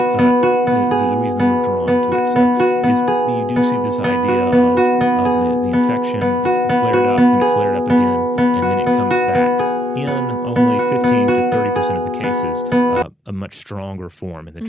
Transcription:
0.00 0.18 B3 medium
0.00 0.42 F#4 medium
0.00 0.91 G#4 medium
0.19 0.66 B3 medium
0.43 2.11 F#4 medium
0.67 1.39 B3 medium
0.91 3.07 G#4 medium
1.39 1.87 B3 medium
1.88 2.35 B3 medium
2.12 2.59 F#4 medium
2.36 2.83 B3 medium
2.60 4.28 F#4 medium
2.83 3.56 B3 medium
3.07 5.25 G#4 medium
3.56 4.04 B3 medium
4.04 4.52 B3 medium
4.28 4.76 F#4 medium
4.52 5.00 B3 medium
4.77 6.45 F#4 medium
5.01 5.73 B3 medium
5.25 7.41 G#4 medium
5.73 6.21 B3 medium
6.21 6.69 B3 medium
6.45 6.93 F#4 medium
6.69 7.17 B3 medium
6.93 8.62 F#4 medium
7.17 7.89 B3 medium
7.41 9.59 G#4 medium
7.90 8.37 B3 medium
8.38 8.86 B3 medium
8.62 9.10 F#4 medium
8.86 9.34 B3 medium
9.10 10.78 F#4 medium
9.35 10.07 B3 medium
9.59 11.75 G#4 medium
10.07 10.55 B3 medium
10.56 11.03 B3 medium
10.79 11.28 F#4 medium
11.04 11.51 B3 medium
11.28 12.96 F#4 medium
11.52 12.23 B3 medium
11.76 13.02 G#4 medium
12.23 12.71 B3 medium
12.72 13.02 B3 medium
12.96 13.02 F#4 medium

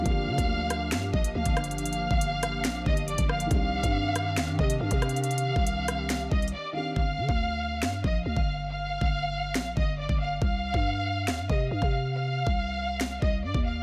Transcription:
0.00 3.45 F3 medium
0.00 3.47 D4 medium
0.00 3.47 G4 medium
0.05 0.29 G1 loud
0.05 3.48 F3 medium
0.05 3.46 A#3 medium
0.05 3.48 A#3 medium
0.05 3.48 D4 medium
0.05 1.10 F5 loud
0.05 1.10 F6 medium
0.05 kick loud
0.05 closed hi-hat medium
0.10 3.49 G4 medium
0.27 0.38 D3 loud
0.38 0.94 D2 loud
0.38 kick loud
0.38 closed hi-hat medium
0.70 cross-stick loud
0.70 closed hi-hat medium
0.92 1.13 G2 loud
0.92 snare loud
0.92 closed hi-hat medium
1.14 1.34 A#1 loud
1.14 1.30 D#5 medium
1.14 1.31 D#6 medium
1.14 kick loud
1.24 closed hi-hat medium
1.35 1.45 D2 loud
1.35 1.76 F5 medium
1.35 1.76 F6 medium
1.45 2.08 G1 loud
1.45 kick medium
1.45 closed hi-hat medium
1.57 cross-stick loud
1.57 closed hi-hat medium
1.64 closed hi-hat medium
1.71 closed hi-hat medium
1.78 2.82 F5 loud
1.78 2.83 F6 medium
1.78 closed hi-hat medium
1.86 closed hi-hat medium
1.93 closed hi-hat medium
2.11 2.66 G1 loud
2.11 kick loud
2.21 closed hi-hat loud
2.43 cross-stick loud
2.43 closed hi-hat medium
2.65 2.85 A#1 loud
2.65 snare loud
2.65 closed hi-hat medium
2.86 3.17 G1 loud
2.86 3.03 D#5 medium
2.86 3.04 D#6 medium
2.86 kick loud
2.97 closed hi-hat medium
3.08 3.25 D5 medium
3.08 3.25 D6 medium
3.08 closed hi-hat medium
3.18 3.50 G1 loud
3.18 kick medium
3.18 closed hi-hat medium
3.29 3.46 F5 medium
3.29 3.47 F6 medium
3.29 cross-stick loud
3.40 closed hi-hat medium
3.47 6.69 D#3 medium
3.47 6.70 C4 medium
3.51 3.82 C2 loud
3.51 6.93 D#3 medium
3.51 6.93 C4 medium
3.51 6.93 D4 medium
3.51 6.71 D4 medium
3.51 6.93 G4 medium
3.51 4.55 F5 loud
3.51 4.55 F6 medium
3.51 kick loud
3.51 closed hi-hat medium
3.55 6.73 G4 medium
3.83 4.39 G2 loud
3.83 kick loud
3.83 closed hi-hat medium
4.16 cross-stick loud
4.16 closed hi-hat medium
4.37 4.50 D#2 loud
4.37 snare loud
4.37 closed hi-hat medium
4.48 4.58 G2 loud
4.59 4.80 C3 loud
4.59 4.76 D#5 medium
4.59 4.76 D#6 medium
4.59 kick loud
4.70 closed hi-hat medium
4.81 4.91 G2 loud
4.81 5.21 F5 medium
4.81 5.21 F6 medium
4.91 5.53 C3 loud
4.91 kick medium
4.91 closed hi-hat medium
5.02 cross-stick loud
5.02 closed hi-hat medium
5.09 closed hi-hat medium
5.16 closed hi-hat medium
5.24 6.28 F5 loud
5.24 6.28 F6 medium
5.24 closed hi-hat medium
5.31 closed hi-hat medium
5.38 closed hi-hat medium
5.56 6.29 C2 loud
5.56 kick loud
5.67 closed hi-hat loud
5.88 cross-stick loud
5.88 closed hi-hat medium
6.10 snare loud
6.10 closed hi-hat medium
6.31 6.53 C2 loud
6.31 6.48 D#5 medium
6.31 6.49 D#6 medium
6.31 kick loud
6.42 closed hi-hat soft
6.48 closed hi-hat medium
6.53 6.70 D5 medium
6.53 6.70 D6 medium
6.72 6.95 D#3 soft
6.72 6.96 C4 soft
6.72 6.97 D4 soft
6.72 6.91 F5 medium
6.72 6.92 F6 medium
6.77 6.97 G4 medium
6.96 7.19 G1 loud
6.96 8.00 F5 loud
6.96 8.01 F6 medium
6.96 kick loud
7.18 7.28 D3 loud
7.29 7.84 D2 loud
7.29 kick loud
7.83 8.03 G2 loud
7.83 snare loud
8.04 8.25 A#1 loud
8.04 8.21 D#5 medium
8.04 8.21 D#6 medium
8.04 kick loud
8.26 8.36 D2 loud
8.26 8.66 F5 medium
8.26 8.67 F6 medium
8.37 8.99 G1 loud
8.37 kick medium
8.69 9.73 F5 loud
8.69 9.73 F6 medium
9.01 9.57 G1 loud
9.01 kick loud
9.55 9.76 A#1 loud
9.55 snare loud
9.77 10.08 G1 loud
9.77 9.94 D#5 medium
9.77 9.94 D#6 medium
9.77 kick loud
9.98 10.15 D5 medium
9.98 10.16 D6 medium
10.09 10.40 G1 loud
10.09 kick medium
10.20 10.37 F5 medium
10.20 10.37 F6 medium
10.42 10.73 C2 loud
10.42 11.46 F5 loud
10.42 11.46 F6 medium
10.42 kick loud
10.74 11.29 G2 loud
10.74 kick loud
11.28 11.40 D#2 loud
11.28 snare loud
11.39 11.49 G2 loud
11.49 11.70 C3 loud
11.49 11.66 D#5 medium
11.49 11.67 D#6 medium
11.49 kick loud
11.71 11.81 G2 loud
11.71 12.12 F5 medium
11.71 12.12 F6 medium
11.82 12.44 C3 loud
11.82 kick medium
12.14 13.18 F5 loud
12.14 13.19 F6 medium
12.47 13.19 C2 loud
12.47 kick loud
13.01 snare loud
13.22 13.45 C2 loud
13.22 13.39 D#5 medium
13.22 13.39 D#6 medium
13.22 kick loud
13.44 13.54 G2 loud
13.44 13.61 D5 medium
13.44 13.61 D6 medium
13.54 13.82 D#2 loud
13.54 kick medium
13.65 13.82 F5 medium
13.65 13.82 F6 medium

